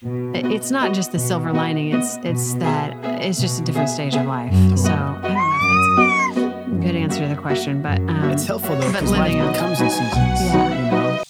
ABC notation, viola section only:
X:1
M:3/4
L:1/8
Q:1/4=160
K:B
V:1 name="Viola section"
z2 B,2 B,2 | z2 B,2 B,2 | z2 B,2 B,2 | z2 B,2 B,2 |
z2 B,2 B,2 | z2 B,2 B,2 | z2 A,2 A,2 | z2 A,2 A,2 |
z2 [F,D]2 [F,D]2 | z2 [F,D]2 [F,D]2 |]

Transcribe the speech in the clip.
it's not just the silver lining it's it's that it's just a different stage of life. So I don't know if that's a good answer to the question but um It's helpful though because life a- comes in seasons. Yeah. You know?